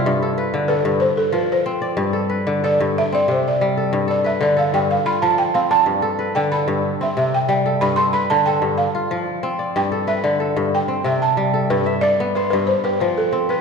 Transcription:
<<
  \new Staff \with { instrumentName = "Balafon" } { \time 12/8 \key g \mixolydian \tempo 4. = 123 r2 b'4 c''8 a'8 b'8 c''4 r8 | r2 d''4 e''8 d''8 c''8 d''4 r8 | r8 d''8 e''8 d''8 f''8 g''8 f''8 b''8 a''8 g''8 f''8 a''8~ | a''4. g''8 b''8 r4 e''8 e''8 g''8 g''4 |
b''8 c'''8 b''8 a''8 g''4 f''2~ f''8 r8 | g''4 e''8 d''8 r4 g''4 e''8 a''4. | b'4 d''4 b'8 b'8 c''8 b'8 c''8 a'4 b'8 | }
  \new Staff \with { instrumentName = "Kora" } { \time 12/8 \key g \mixolydian f'16 r16 a'8 b'4 a'4. r2 d''8~ | d''8 a'8 b'4 a'4. c'4. r8 a'8~ | a'8 a'8 b'4 a'4. f'4. r8 d''8~ | d''8 a'8 b'4 a'4. c'4. r8 a'8~ |
a'8 a'8 b'4 a'4. f'4. r8 d''8~ | d''8 a'8 b'4 a'4. c'4. r8 a'8~ | a'8 e''8 d''4 c''4. g'4. r8 b'8 | }
  \new Staff \with { instrumentName = "Kora" } { \clef bass \time 12/8 \key g \mixolydian g,4 r8 d4 g,8 r4 f4 c'4 | g,4 r8 d4 g,8 r4 c4 g4 | g,4 r8 d4 g,8 r4 f4 c'4 | g,4 r8 d4 g,8 r4 c4 g4 |
g,4 r8 d4 g,8 r4 f4 c'4 | g,4 r8 d4 g,8 r4 c4 g4 | g,4 r8 b4 g,8 r4 f4 c'4 | }
>>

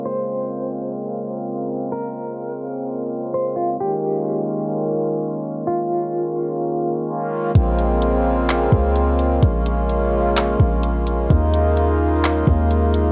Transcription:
<<
  \new Staff \with { instrumentName = "Clean electric guitar" } { \time 4/4 \key bes \dorian \tempo 4 = 128 c''1 | bes'2. c''8 f'8 | g'1 | f'1 |
r1 | r1 | r1 | }
  \new Staff \with { instrumentName = "Harmonium" } { \time 4/4 \key bes \dorian << { f'1~ | f'1~ | f'1~ | f'1 |
f'1~ | f'1~ | f'1 | } \\ { c'1~ | c'1 | des'1~ | des'1 |
c'1 | des'1 | ees'1 | } >> }
  \new Staff \with { instrumentName = "Harmonium" } { \clef bass \time 4/4 \key bes \dorian << { <aes bes>1~ | <aes bes>1 | <aes bes>1~ | <aes bes>1 |
<aes bes>1~ | <aes bes>1~ | <aes bes>1 | } \\ { des1~ | des1 | ees1~ | ees1 |
des1~ | des1 | des1 | } >> }
  \new Staff \with { instrumentName = "808-style bass" } { \clef bass \time 4/4 \key bes \dorian r1 | r1 | r1 | r1 |
bes,,2~ bes,,8 des,4. | bes,,2~ bes,,8 bes,,4. | ees,2~ ees,8 ees,4. | }
  \new DrumStaff \with { instrumentName = "Drums" } \drummode { \time 4/4 r4 r4 r4 r4 | r4 r4 r4 r4 | r4 r4 r4 r4 | r4 r4 r4 r4 |
<hh bd>8 hh8 hh4 <hc hh>8 bd8 hh8 hh8 | <hh bd>8 hh8 hh4 <hc hh>8 bd8 hh8 hh8 | <hh bd>8 hh8 hh4 <hc hh>8 bd8 hh8 hh8 | }
>>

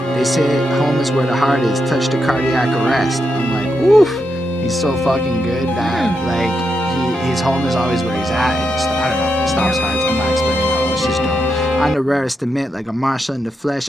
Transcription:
<<
  \new Staff \with { instrumentName = "Violin" } { \time 4/4 \key f \minor \tempo 4 = 61 des''4 c''4 des''16 e''16 f''16 g''16 f''16 e''16 des''16 bes'16 | c''4. aes''8 g''4 f''4 | g''4. ees'''8 c'''4 c''4 | }
  \new Staff \with { instrumentName = "Violin" } { \time 4/4 \key f \minor aes'2.~ aes'8 r8 | r2 bes'4 aes'8 c''8 | ees''4 des''8 c''4. g'8 aes'8 | }
  \new Staff \with { instrumentName = "Viola" } { \time 4/4 \key f \minor f'4 f'4 e'2 | r8 c'4 c'4 c'4 c'8 | c'8 c'4 c'4 c'4 c'8 | }
  \new Staff \with { instrumentName = "Cello" } { \clef bass \time 4/4 \key f \minor c1 | f,4 f,4 f,4 f,4 | ees,4 ees,4 ees,4 ees,4 | }
>>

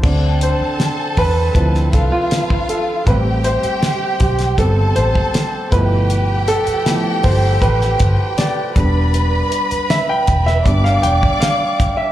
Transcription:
<<
  \new Staff \with { instrumentName = "Vibraphone" } { \time 4/4 \key d \dorian \tempo 4 = 79 d''16 g''2.~ g''8. | r8 e''2.~ e''8 | r1 | r1 | }
  \new Staff \with { instrumentName = "String section" } { \time 4/4 \key d \dorian <a' a''>2~ <a' a''>8 <f' f''>4. | <g' g''>2 <a' a''>4. <g' g''>8~ | <g' g''>2.~ <g' g''>8 <b' b''>8~ | <b' b''>2 <d'' d'''>2 | }
  \new Staff \with { instrumentName = "Grand piano" } { \time 4/4 \key d \dorian r8 c''4 b'4 a'16 f'8. a'8 | b'8 c''4 g'8 a'8 c''4 b'8~ | b'8 a'4 c''8 b'4 d''4 | r4 e''16 g''8 e''8 f''16 g''8 f''8. e''16 | }
  \new Staff \with { instrumentName = "Grand piano" } { \time 4/4 \key d \dorian <d c' d'>2 <f c' e'>8 r4. | <g a c'>2 <g b c'>8 r4 <b, f a e'>8~ | <b, f a e'>4 <f a b e'>8 r2 <g b d'>8~ | <g b d'>2 <g b d'>8 r4. | }
  \new Staff \with { instrumentName = "Fingered electric bass" } { \clef bass \time 4/4 \key d \dorian d,8. r8. e,8 d,8 c,16 r4 r16 | a,,8. r8. b,,8 g,,8 a,,16 r8. g,,8~ | g,,8. r8. g,,8 a,,8 g,,16 r8. e,,8~ | e,,8 r4 e,,8 g,,8 e,,16 r4 r16 | }
  \new DrumStaff \with { instrumentName = "Drums" } \drummode { \time 4/4 <cymc bd>8 hh8 <hh sn>8 <hho bd>8 <hh bd>16 sn16 <hh bd>8 <hh sn>16 bd16 hh8 | <hh bd>8 hh16 hh16 <hh sn>8 <hh bd>16 <hh sn>16 <hh bd>8 hh16 bd16 <hh sn>8 <hh bd>8 | hh8 hh16 hh16 <hh sn>8 <hho bd>8 <hh bd>16 sn16 <hh bd>8 <hh sn>8 <hh bd>8 | hh8 hh16 hh16 <hh sn>8 <hh bd>16 sn16 <hh bd>16 sn16 hh16 bd16 <hh sn>8 <hh bd>8 | }
>>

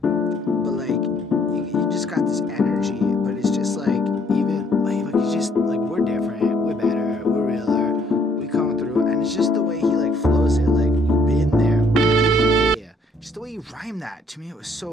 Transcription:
<<
  \new Staff \with { instrumentName = "Lead electric guitar" } { \time 6/8 \key d \minor \tempo 4. = 47 r2. | r2. | r2. | r2. |
r2 a'4 | }
  \new Staff \with { instrumentName = "Felt piano" } { \time 6/8 \key d \minor <f a d'>8 <f a d'>8 <f a d'>8 <f a d'>8 <f a d'>8 <f a d'>8 | <g bes d'>8 <g bes d'>8 <g bes d'>8 <g bes d'>8 <g bes d'>8 <g bes d'>8 | <gis b e'>8 <gis b e'>8 <gis b e'>8 <gis b e'>8 <gis b e'>8 <gis b e'>8 | <a d' f'>8 <a d' f'>8 <a d' f'>8 <a cis' e'>8 <a cis' e'>8 <a cis' e'>8 |
<a d' f'>8 <a d' f'>8 <a d' f'>8 <a d' f'>8 <a d' f'>8 <a d' f'>8 | }
  \new Staff \with { instrumentName = "Analog synth bass" } { \clef bass \time 6/8 \key d \minor r2. | r2. | r2. | r2. |
d,4. a,,4. | }
>>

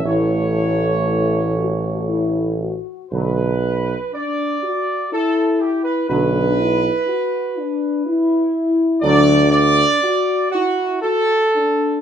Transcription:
<<
  \new Staff \with { instrumentName = "Trumpet section" } { \time 3/4 \key b \minor \tempo 4 = 60 cis''2~ cis''8 r8 | b'4 d''4 a'8 g'16 b'16 | b'2~ b'8 r8 | d''8 d''4 fis'8 a'4 | }
  \new Staff \with { instrumentName = "French horn section" } { \time 3/4 \key b \minor e'4 e'8 fis'8 e'8 fis'8 | r4 d'8 fis'8 e'4 | d'8 e'8 fis'8 d'8 e'4 | d'4 fis'8 e'8 fis'8 d'8 | }
  \new Staff \with { instrumentName = "Trombone section" } { \clef bass \time 3/4 \key b \minor <e a>2~ <e a>8 r8 | <d fis>8 r2 r8 | <d fis>8 r2 r8 | <d fis>8 r2 r8 | }
  \new Staff \with { instrumentName = "Tuba" } { \clef bass \time 3/4 \key b \minor a,,2~ a,,8 r8 | b,,4 r2 | b,,4 r2 | d,4 r2 | }
>>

